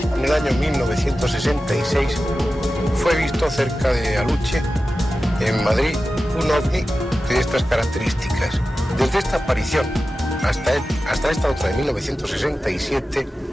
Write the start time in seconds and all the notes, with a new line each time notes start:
0.03 C#3 F3 A#3 C#4 F4 A#4 F5 F6, kick, closed hi-hat, maracas
0.15 A#1 F4 F5, closed hi-hat
0.27 A#1 F4 F5, open hi-hat, maracas
0.39 A#3 A#4, closed hi-hat, maracas
0.50 F4 F5, kick, snare, closed hi-hat, maracas
0.62 F4 F5, closed hi-hat, maracas
0.74 A#1 A#3 A#4, open hi-hat, low woodblock, maracas
0.86 F4 F5, closed hi-hat, maracas
0.97 F4 F5, kick, closed hi-hat, maracas
1.10 A#3 A#4, closed hi-hat, maracas
1.21 A#1 F4 F5, open hi-hat, maracas
1.33 F4 F5, closed hi-hat, maracas
1.44 A#3 A#4 C#5 C#6, kick, snare, closed hi-hat, maracas
1.57 F4 F5, low woodblock, maracas
1.68 A#2 F4 F5, open hi-hat, maracas
1.81 A#3 A#4, closed hi-hat, maracas
1.91 F4 F5, kick, closed hi-hat, maracas
2.04 A#1 F4 F5, closed hi-hat
2.16 A#1 A#3 A#4 C#5 C#6, open hi-hat, maracas
2.28 F4 F5, closed hi-hat, maracas
2.39 F4 F5, kick, snare, closed hi-hat, low woodblock, maracas
2.51 A#3 A#4, closed hi-hat, maracas
2.63 A#1 F4 F5, open hi-hat, maracas
2.75 F4 F5, closed hi-hat, maracas
2.86 A#3 A#4, kick, closed hi-hat, maracas
2.99 F4 F5, closed hi-hat, maracas
3.10 A#1 F4 F5 F6, open hi-hat, maracas
3.22 A#3 A#4, closed hi-hat, low woodblock, maracas
3.34 F4 F5, kick, snare, closed hi-hat, maracas
3.46 F4 F5, maracas
3.57 A#2 A#3 A#4, open hi-hat, maracas
3.69 F4 F5, open hi-hat, maracas
3.81 F4 F5 G#5 G#6, kick, closed hi-hat, maracas
3.93 A#1 A#3 A#4, closed hi-hat
4.05 A#1 F4 F5, open hi-hat, low woodblock, maracas
4.17 F4 F5, closed hi-hat, maracas
4.28 A#3 A#4, kick, snare, closed hi-hat, maracas
4.40 F4 F5, closed hi-hat, maracas
4.52 A#1 F4 F5, open hi-hat, maracas
4.64 A#3 A#4, closed hi-hat, maracas
4.76 F4 F5, kick, closed hi-hat, maracas
4.88 F4 F5, closed hi-hat, low woodblock, maracas
4.99 A#1 A#3 A#4, open hi-hat, maracas
5.11 F4 F5, closed hi-hat, maracas
5.23 F4 F5 F6, kick, snare, closed hi-hat, maracas
5.35 A#3 A#4, maracas
5.46 A#2 F4 F5, open hi-hat, maracas
5.58 F4 F5, closed hi-hat, maracas
5.70 A#3 A#4, kick, closed hi-hat, low woodblock, maracas
5.82 A#1 F4 F5, open hi-hat
5.94 A#1 F4 D#5 F5 D#6, snare, open hi-hat, maracas
6.05 A#3 A#4, closed hi-hat, maracas
6.17 F4 F5, kick, snare, closed hi-hat, maracas
6.29 F4 F5, closed hi-hat, maracas
6.41 A#1 A#3 A#4, open hi-hat, maracas
6.52 F4 F5, closed hi-hat, low woodblock, maracas
6.65 F4 F5, kick, closed hi-hat, maracas
6.77 A#3 A#4, closed hi-hat, maracas
6.88 A#1 F4 C#5 F5 C#6, open hi-hat, maracas
7.00 F4 F5, closed hi-hat, maracas
7.12 A#3 A#4, kick, snare, closed hi-hat, maracas
7.24 F4 F5, maracas
7.35 A#1 F4 F5, open hi-hat, low woodblock, maracas
7.47 A#3 A#4, open hi-hat, maracas
7.59 A#2 D#3 G3 D#4 D#5 A#5 A#6, kick, closed hi-hat, maracas
7.71 D#2 A#4 A#5, closed hi-hat
7.83 D#2 A#4 A#5, open hi-hat, maracas
7.95 D#4 D#5, closed hi-hat, maracas
8.06 A#4 A#5, kick, snare, closed hi-hat, maracas
8.18 A#4 A#5, closed hi-hat, maracas
8.29 D#2 D#4 D#5, open hi-hat, low woodblock, maracas
8.42 A#4 A#5, closed hi-hat, maracas
8.53 A#4 A#5, kick, closed hi-hat, maracas
8.66 D#4 D#5, closed hi-hat, maracas
8.77 D#2 A#4 A#5, open hi-hat, maracas
8.89 A#4 A#5, closed hi-hat, maracas
9.01 D#4 D#5 G5 G6, kick, snare, closed hi-hat, maracas
9.13 A#4 A#5, low woodblock, maracas
9.24 D#1 A#4 A#5, open hi-hat, maracas
9.36 D#4 D#5, closed hi-hat, maracas
9.48 A#4 A#5, kick, closed hi-hat, maracas
9.60 D#2 A#4 A#5, closed hi-hat
9.71 D#2 D#4 D#5 G5 G6, open hi-hat, maracas
9.83 A#4 A#5, closed hi-hat, maracas
9.95 A#4 A#5, kick, snare, closed hi-hat, low woodblock, maracas
10.07 D#4 D#5, closed hi-hat, maracas
10.18 D#2 A#4 A#5, open hi-hat, maracas
10.31 A#4 A#5, closed hi-hat, maracas
10.43 D#4 D#5, kick, closed hi-hat, maracas
10.55 A#4 A#5, closed hi-hat, maracas
10.66 D#2 A#4 A#5 A#6, open hi-hat, maracas
10.78 D#4 D#5, closed hi-hat, low woodblock, maracas
10.90 A#4 A#5, kick, snare, closed hi-hat, maracas
11.02 A#4 A#5, maracas
11.13 D#1 D#4 D#5, open hi-hat, maracas
11.25 A#4 A#5, open hi-hat, maracas
11.37 A#4 G5 A#5 G6, kick, closed hi-hat, maracas
11.49 D#2 D#4 D#5, closed hi-hat
11.60 D#2 A#4 A#5, open hi-hat, low woodblock, maracas
11.72 A#4 A#5, closed hi-hat, maracas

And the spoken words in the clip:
en el año 1966 fue visto cerca de Aluche, en Madrid, un ovni de estas características. Desde esta aparición hasta, el- hasta esta otra de 1967,